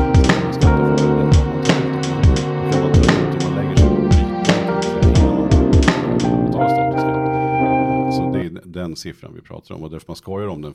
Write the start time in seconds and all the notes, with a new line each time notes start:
Already playing: C3 D#3 A#3 C4 D#4 G4 A#4 G5
0.14 C2, kick, closed hi-hat
0.24 closed hi-hat
0.29 finger snap, snare
0.61 D2 D3 A#3 C4 F#4, kick, closed hi-hat
0.65 F#4 A#4
0.98 closed hi-hat
1.32 kick, closed hi-hat
1.65 closed hi-hat
1.69 finger snap, snare
2.03 closed hi-hat
2.23 C2, kick, closed hi-hat
2.36 closed hi-hat
2.71 D3 C4, closed hi-hat
2.75 F#4 A4
2.94 A#1, kick, closed hi-hat
3.03 closed hi-hat
3.08 finger snap, snare
3.40 closed hi-hat
3.77 D2 F3 G3 A#3 G4, kick, closed hi-hat
3.83 F4
4.11 kick, closed hi-hat
4.45 A#4 D5, closed hi-hat
4.49 finger snap, snare
4.68 G4 A#4
4.82 closed hi-hat
5.02 A#1 G4, kick, closed hi-hat
5.14 C2 C3 D#3 A#3 D4, kick, closed hi-hat
5.19 D4 D#4
5.49 C2 C3 A#3, kick, closed hi-hat
5.54 D4 F4
5.73 kick, closed hi-hat
5.83 closed hi-hat
5.88 A5, finger snap, snare
6.07 A#1
6.20 A#1, closed hi-hat
6.25 G5
6.54 C3 C4 F5
6.59 D#4 A#4
6.91 C3 C4 G5
6.96 D#4 A#4
7.59 C3 C4
7.63 D#4 C5
8.33 D#5